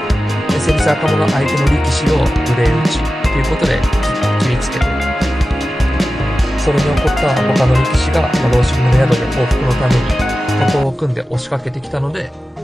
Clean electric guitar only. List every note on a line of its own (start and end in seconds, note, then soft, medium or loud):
0.69 0.78 D#5 medium
0.80 0.88 F#5 medium
0.88 1.05 F5 loud
1.06 1.48 D#5 medium
1.46 1.65 C5 medium
1.67 2.81 A#4 medium
3.26 4.00 C5 medium
4.03 4.20 D#5 medium
4.22 4.80 D#5 medium
4.81 4.99 F5 loud
5.00 5.75 F5 loud
6.97 7.07 D#5 medium
7.07 7.11 F#5 medium
7.17 7.36 F5 medium
7.37 7.77 D#5 medium
7.75 7.95 C5 medium
7.95 9.08 A#4 medium
10.11 10.20 D#5 medium
10.22 10.60 F#5 medium
10.61 10.83 F#5 medium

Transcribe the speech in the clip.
で、芹沢鴨が相手の力士を無礼打ちっていうことで切りつけて、それに起こった他の力士が、まあ、老子組の宿に報復のために徒党を組んで押しかけてきたので、